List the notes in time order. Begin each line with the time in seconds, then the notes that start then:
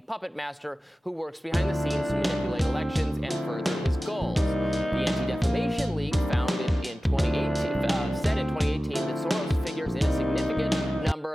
1.52 D2 D3 F3 A3 C4 D4 E4, kick, closed hi-hat
1.91 closed hi-hat
2.10 C2
2.25 snare, closed hi-hat
2.59 D2 C4, kick, closed hi-hat
2.96 D2, kick, closed hi-hat
3.28 D3 F3 A3 C4 E4, closed hi-hat
3.66 snare, closed hi-hat
3.86 kick
4.02 closed hi-hat
4.21 A#1
4.36 C2 D#3 G3 A#3 C4 D#4 D5, kick, closed hi-hat
4.73 closed hi-hat
4.92 C2
5.07 snare, closed hi-hat
5.42 A#1 A#3, kick, closed hi-hat
5.78 A1, closed hi-hat
6.11 D#3 G3 A#3 C4 D4, kick, closed hi-hat
6.33 kick
6.48 snare, closed hi-hat
6.68 kick, snare
6.84 closed hi-hat
7.05 C2, kick
7.17 D2 D3 F3 A3 C4 D4 E4, kick, closed hi-hat
7.55 closed hi-hat
7.75 C2
7.89 snare, closed hi-hat
8.24 D2 C4, kick, closed hi-hat
8.61 D2, kick, closed hi-hat
8.93 D3 F3 A3 C4 E4, closed hi-hat
9.31 snare, closed hi-hat
9.51 kick
9.67 closed hi-hat
9.86 A#1
10.01 C2 D#3 G3 A#3 C4 D#4 D5, kick, closed hi-hat
10.38 closed hi-hat
10.57 C2
10.72 snare, closed hi-hat
11.07 A#1 A#3, kick, closed hi-hat